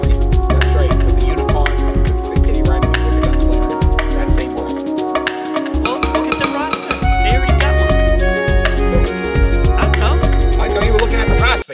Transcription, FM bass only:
X:1
M:4/4
L:1/16
Q:"Swing 16ths" 1/4=103
K:Gb
V:1 name="FM bass" clef=bass
G,,,3 D,,3 G,,,3 z G,,,3 G,,, z2 | E,,,3 B,,,3 E,,,3 z E,,,3 E,,, z2 | z16 | G,,,3 D,,3 G,,,3 z G,,,3 G,,, z2 |
G,,,3 D,,3 G,,,3 z G,,,3 G,,, z2 |]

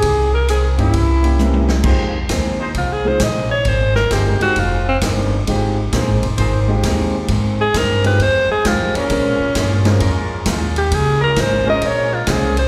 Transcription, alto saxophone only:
X:1
M:4/4
L:1/8
Q:"Swing" 1/4=132
K:Fm
V:1 name="Alto saxophone"
z8 | z4 (3F A c e d | c B G _G F C z2 | z8 |
z A B =B c A F D- | D4 z3 G | A B c e d F A c |]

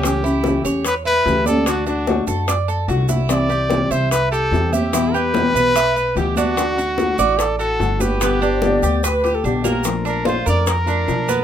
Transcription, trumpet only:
X:1
M:4/4
L:1/8
Q:1/4=147
K:Dmix
V:1 name="Trumpet"
G4 B B2 A | F D2 z4 z | d3 c B A2 G- | G B4- B G F- |
F4 A A2 G- | G6 z _B- | _B B c d B4 |]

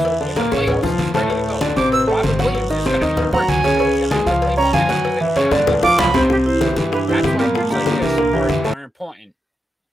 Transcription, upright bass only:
X:1
M:4/4
L:1/8
Q:1/4=192
K:Gdor
V:1 name="Upright bass" clef=bass
E,,3 A,,,2 C,, D,,2- | D,,3 A,,,3 _A,,,2- | _A,,,3 _E,,2 D,, _D,,2- | _D,,3 D,,3 _G,,2- |
_G,,3 =G,,2 D,, C,,2- | [K:C] C,,3 G,,3 G,,2- | G,,3 C,,3 F,,2 |]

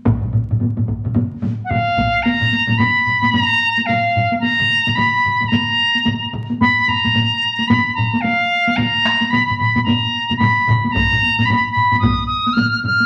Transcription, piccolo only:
X:1
M:4/4
L:1/16
Q:"Swing 16ths" 1/4=110
K:none
V:1 name="Piccolo"
z8 z3 z/2 _g/2 f4 | _b4 _c'4 b4 f4 | _b4 _c'4 b6 z2 | _c'2 _b6 c'2 b2 f4 |
_b4 _c'2 c'2 b4 c'3- c'/2 c'/2 | _b4 _c'2 c'2 _e'2 e'2 f'2 f'2 |]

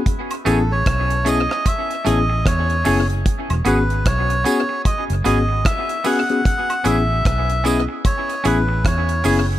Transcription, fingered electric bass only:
X:1
M:4/4
L:1/16
Q:"Swing 16ths" 1/4=75
K:Alyd
V:1 name="Fingered electric bass" clef=bass
z2 A,,,2 B,,,3 z3 A,,,2 E,,2 F,,,2 | z E,,, G,,,2 B,,,2 z3 F,,, G,,,2 z4 | z2 A,,,2 B,,,3 z3 A,,,2 E,,2 F,,,2 |]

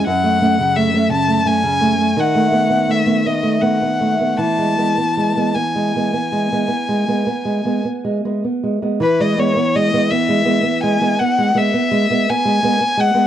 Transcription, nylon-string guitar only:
X:1
M:12/8
L:1/16
Q:3/8=55
K:E
V:1 name="Nylon-string guitar"
F,, A, [A,C] C, A, [A,C] C, A, [A,C] C, A, [A,C] D, A, [A,B,] B, A, [A,B,] B, A, [A,B,] B, A, [A,B,] | E, G, [G,B,] B, G, [G,B,] B, G, [G,B,] B, G, [G,B,] B, G, [G,B,] B, G, [G,B,] B, G, [G,B,] B, G, [G,B,] | E, G, [G,B,] B, G, [G,B,] B, G, [G,B,] B, G, [G,B,] B, G, [G,B,] B, G, [G,B,] B, G, [G,B,] B, G, [G,B,] |]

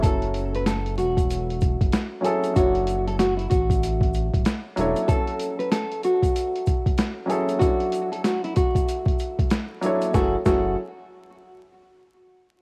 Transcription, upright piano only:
X:1
M:4/4
L:1/8
Q:"Swing 16ths" 1/4=95
K:F#m
V:1 name="Upright piano"
[F,CEFA]3 z4 [F,CEGA] | [F,DEAc]3 z4 [F,DEAc] | [F,CEFA]3 z4 [F,CEGA] | [F,DEAc]3 z4 [F,DEAc] |
[F,CEGA] [F,CEGA] z6 |]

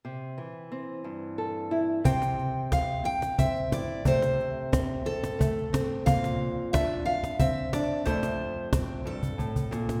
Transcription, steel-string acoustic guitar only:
X:1
M:6/8
L:1/8
Q:3/8=60
K:Cmix
V:1 name="Steel-string acoustic guitar"
z6 | g2 f g e d | c2 z A2 z | f2 e f e d |
c2 z A2 z |]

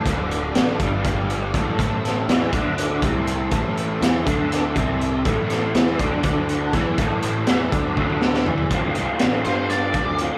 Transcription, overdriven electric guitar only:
X:1
M:7/8
L:1/8
Q:1/4=121
K:Ddor
V:1 name="Overdriven electric guitar" clef=bass
[D,,D,]2 [A,,A,] [G,,G,] [G,,G,]2 [A,,A,] | [A,,A,]2 [E,E] [D,D]2 [C,C]2 | [A,,A,]2 [E,E] [D,D]2 [C,C]2 | [A,,A,]2 [E,E] [D,D] [D,D]2 [E,E] |
[A,,A,]2 [E,E] [D,D] [D,D]2 [E,E] | [D,,A,,D,A,CF] [D,A,CF] [D,A,CF] [D,A,CF]3 [D,,A,,D,A,CF] |]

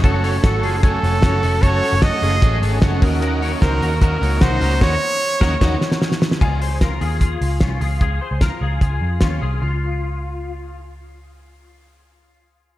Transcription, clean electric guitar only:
X:1
M:4/4
L:1/8
Q:1/4=150
K:Db
V:1 name="Clean electric guitar"
[G=A] [Ad] [GA] [F_A] [Da]2 [DG] [G=A] | [G=A] [Ad] [GA] [F_A] [DA]2 [DG] [GB] | [GB] [Bd] [Gc] [GB] [GB]2 [EG] [GB] | [EG] z2 [GB] [EG] z3 |
[FA] [Ac] [FB] [FA] [FA]2 [DF] [FA] | [FA] [Ac] [FB] [FA] [FA]2 [DF] [FA] | F6 z2 | z8 |]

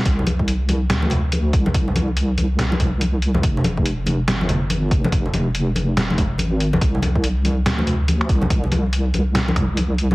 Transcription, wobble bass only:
X:1
M:4/4
L:1/8
Q:"Swing 16ths" 1/4=142
K:Fdor
V:1 name="Wobble bass" clef=bass
C,,4 D,,3 C,,- | C,,3 C,,4- C,, | F,,,4 G,,,3 F,,,- | F,,,3 F,,,3 A,,,2 |
C,,4 D,,3 C,,- | C,,3 C,,4- C,, |]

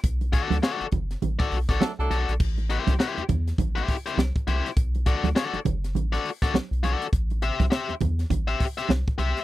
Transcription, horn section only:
X:1
M:4/4
L:1/16
Q:"Swing 16ths" 1/4=102
K:Ador
V:1 name="Horn section"
z12 [F,A,DA] [F,A,DA]2 z | z16 | z16 | z16 |]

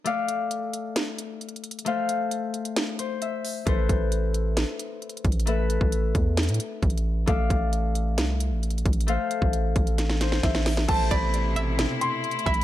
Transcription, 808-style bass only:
X:1
M:4/4
L:1/16
Q:1/4=133
K:Am
V:1 name="808-style bass" clef=bass
z16 | z16 | A,,,2 A,,,6- A,,, z4 z A,,,2- | A,,,3 A,,,3 E,,3 A,, z2 A,,,4 |
A,,,2 A,,,6 C,,3 A,,,3 A,,,2- | A,,, z2 A,,,3 A,,,6 A,,,4 | A,,,2 A,,,6- A,,, z4 z A,,,2 |]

